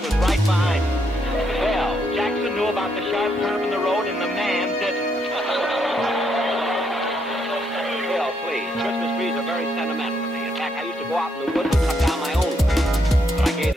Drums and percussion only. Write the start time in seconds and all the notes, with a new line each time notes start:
0.02 snare
0.11 closed hi-hat, ride
0.21 snare
0.28 snare, closed hi-hat, open hi-hat
0.38 closed hi-hat
0.45 closed hi-hat, ride
0.63 crash, shaker
5.75 shaker
6.18 shaker
6.52 shaker
6.87 shaker
7.14 shaker
7.22 shaker
7.57 shaker
7.91 shaker
8.26 shaker
8.53 shaker
8.61 shaker
8.95 shaker
9.30 shaker
9.65 shaker
9.91 shaker
9.99 shaker
10.09 shaker
10.34 shaker
10.69 shaker
11.48 snare
11.56 snare
11.65 snare
11.72 kick, closed hi-hat, ride, crash
11.82 snare
11.90 closed hi-hat, ride, shaker
11.99 snare, closed hi-hat, shaker
12.07 snare, closed hi-hat, open hi-hat
12.25 closed hi-hat, ride, shaker
12.34 shaker
12.41 closed hi-hat, ride
12.51 closed hi-hat
12.59 kick, closed hi-hat, ride, shaker
12.68 snare
12.77 snare, closed hi-hat, ride
12.86 snare, closed hi-hat
12.93 snare, closed hi-hat, ride, shaker
13.03 snare
13.11 kick, closed hi-hat, ride
13.29 closed hi-hat, ride, shaker
13.38 closed hi-hat, shaker
13.46 snare, closed hi-hat, ride
13.63 kick, closed hi-hat, ride, shaker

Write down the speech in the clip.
was right behind him. Phil. Jackson knew about the sharp curve in the road, and the man didn't. Phil, please. Christmas trees are very sentimental to me. In fact, I used to go out in the woods and cut down my own tree. But I gave